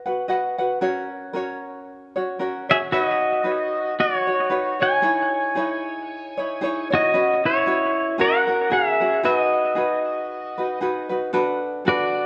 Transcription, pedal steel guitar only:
2.71 2.77 G#4 medium
2.71 2.77 E5 medium
2.92 3.94 F#4 medium
2.92 3.94 D#5 medium
4.00 4.77 F#4 medium
4.00 4.81 C#5 medium
4.82 6.88 C#5 medium
4.82 6.88 G#5 medium
6.94 7.41 F#4 medium
6.94 7.46 D#5 medium
7.45 8.16 E4 medium
7.45 8.22 C#5 medium
8.21 8.69 A#4 medium
8.21 8.74 F#5 medium
8.72 9.20 G#4 medium
8.72 9.25 E5 medium
9.25 10.78 F#4 medium
9.25 10.78 D#5 medium
11.88 12.25 F#4 medium
11.88 12.25 D5 medium

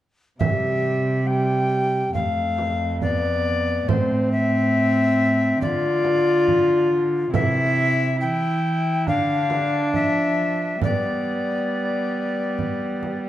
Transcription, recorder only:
0.39 1.28 E5 medium
1.27 2.13 G5 medium
2.14 3.00 F5 medium
3.01 3.90 D5 medium
3.88 4.32 C5 medium
4.32 5.59 E5 medium
5.61 6.88 D5 medium
7.34 8.16 E5 medium
8.21 9.05 G5 medium
9.08 9.93 F5 loud
9.95 10.81 E5 medium
10.83 13.29 D5 medium

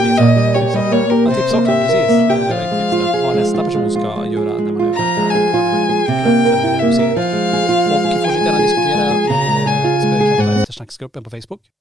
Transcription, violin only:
0.00 0.19 G5 loud
0.17 0.56 D#5 loud
0.54 0.77 C#5 medium
0.76 0.94 D#5 medium
0.93 1.12 C#5 medium
1.10 1.27 A#4 medium
1.28 1.67 C5 medium
1.67 2.31 E5 medium
2.30 2.53 G5 medium
2.51 3.74 F5 medium
4.94 5.32 A#5 loud
5.30 6.07 G#5 medium
6.06 6.81 G5 loud
6.79 7.15 E5 medium
7.17 8.26 F5 loud
8.25 8.31 G#5 medium
8.30 8.36 G5 medium
8.35 9.29 G#5 loud
9.30 9.69 A#5 loud
9.67 10.42 G#5 medium
10.40 10.64 F#5 loud

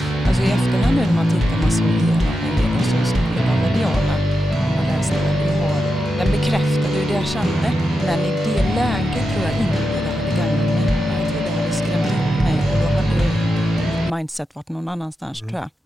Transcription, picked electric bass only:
0.00 0.23 D2 loud
0.25 0.79 B1 medium
0.83 1.03 A1 medium
1.04 1.39 A1 medium
1.41 1.61 A1 loud
1.62 1.97 A1 loud
2.00 2.19 A1 medium
2.20 2.55 D2 loud
2.57 2.77 A1 medium
2.79 3.13 B1 loud
3.15 3.35 A1 loud
3.37 3.71 B1 loud
3.73 3.93 D2 loud
3.94 4.48 G1 medium
4.51 5.06 B1 loud
5.09 5.63 G1 medium
5.68 6.22 D2 medium
6.26 6.80 D2 medium
6.84 7.38 D2 loud
7.42 7.96 E2 loud
8.00 8.54 G2 loud
8.57 9.11 D1 medium
9.15 9.69 G1 loud
9.72 10.26 D1 loud
10.30 10.84 A1 loud
10.88 11.42 A1 loud
11.46 12.00 A1 loud
12.03 12.57 B1 loud
12.62 13.15 G#1 medium
13.19 13.73 A1 medium
13.78 14.10 D1 loud

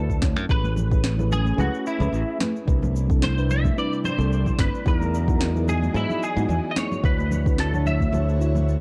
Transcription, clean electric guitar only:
0.00 0.19 A4 medium
0.51 1.32 B4 loud
1.33 1.60 G#4 loud
1.60 1.87 F#4 medium
1.87 2.37 E4 medium
3.24 3.48 C5 loud
3.51 3.78 E5 loud
3.78 4.05 D5 loud
4.05 4.61 C5 loud
4.60 4.87 B4 loud
4.88 5.65 A#4 loud
5.69 5.94 G#4 medium
5.96 6.24 E4 medium
6.24 6.73 G#4 loud
6.71 6.77 D#5 medium
6.78 7.06 C#5 loud
7.05 7.60 B4 medium
7.60 7.85 A4 medium
7.87 8.64 E5 loud

